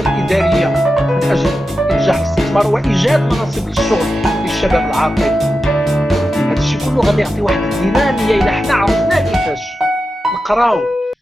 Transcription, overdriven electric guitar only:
\new Staff \with { instrumentName = "Overdriven electric guitar" } { \clef bass \time 4/4 \key a \major \tempo 4 = 129 <cis e gis>8 <cis e>8 <cis e gis>8 <cis e>8 <cis e>8 <cis e gis>8 <cis e>8 <cis e>8 | <cis e gis>8 <cis e>8 <cis e gis>8 <cis e>8 <cis e>8 <cis e gis>8 <cis e>8 <cis e>8 | <a, e a cis' e'>4. <a, e a cis' e'>2~ <a, e a cis' e'>8 | <d a d' e'>4. <d a d' e'>2~ <d a d' e'>8 |
<a, e a cis' e'>4. <a, e a cis' e'>2~ <a, e a cis' e'>8 | r1 | }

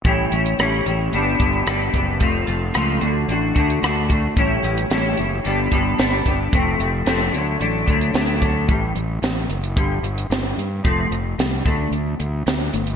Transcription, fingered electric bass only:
\new Staff \with { instrumentName = "Fingered electric bass" } { \clef bass \time 4/4 \key d \major \tempo 4 = 111 a,,8 a,,8 a,,8 a,,8 g,,8 g,,8 g,,8 fis,,8 | f,,8 f,,8 cis,8 d,8 a,,8 d,8 d,4 | a,,8 a,,8 a,,8 fis,,8 g,,8 g,,8 g,,8 g,,8 | f,,8 f,,8 f,,8 d,8 a,,8 d,8 d,4 |
a,,8 a,,8 a,,8 fis,,8 g,,8 g,,8 g,,8 g,8 | f,,8 f,,8 c,8 d,8 d,8 d,8 d,8 g,,8 | }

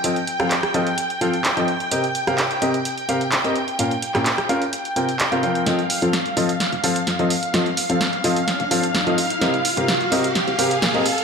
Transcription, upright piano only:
\new Staff \with { instrumentName = "Upright piano" } { \time 4/4 \key f \mixolydian \tempo 4 = 128 <f c' f' a' ees''>16 r8 <f c' f' a' f''>16 r8 <f c' f' a' ees''>16 r8. <f c' f' a' f''>16 r8 <f c' f' a' ees''>16 r8 | <c c' g' bes' ees''>16 r8 <c c' g' bes' f''>16 r8 <c c' g' bes' ees''>16 r8. <c c' g' bes' f''>16 r8 <c' g' bes' ees''>16 r8 | <bes, des' f' bes' f''>16 r8 <bes, des' f' bes' g''>16 r8 <des' f' bes' f''>16 r8. <c c' f' bes' g''>16 r8 <c c' f' bes' f''>16 <f c' f' bes' f''>16 r16 | <f c' f' a' ees''>16 r8 <f c' f' a' f''>16 r8 <f c' f' a' ees''>16 r8. <f c' f' a' f''>16 r8 <f c' f' a' ees''>16 r8 |
<f c' f' a' ees''>16 r8 <f c' f' a' f''>16 r8 <f c' f' a' ees''>16 r8. <f c' f' a' f''>16 r8 <f c' f' a' ees''>16 r8 | <c c' g' bes' ees''>16 r8 <c c' g' bes' f''>16 r8 <c c' g' bes' ees''>16 r8. <c c' g' bes' f''>16 r8 <c' g' bes' ees''>16 r8 | }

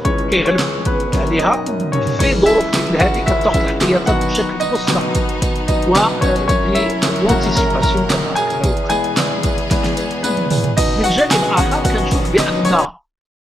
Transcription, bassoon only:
\new Staff \with { instrumentName = "Bassoon" } { \clef bass \time 4/4 \key b \major \tempo 4 = 112 cis,4 cis,8 cis,8 fis,8 fis,8 fis,8 dis,8 | cis,4 cis,8 cis,8 cis,8 cis,8 cis,8 b,8~ | b,8 r8 b,8 b,8 b,8 b,8 b,8 b,8 | fis,4 fis,8 fis,8 fis,8 fis,8 fis,8 fis,8 |
e,4 e,8 e,8 e,8 e,8 e,8 e,8 | b,4 b,8 r8 b,8 b,8 b,8 b,8 | }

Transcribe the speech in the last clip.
كيغلب عليها في ظروف مثل هذه كتاخذ الاحتياطات بشكل مسبق وبلونتيسيباسيون كما كما يقال. من جانب آخر كنشوف بأن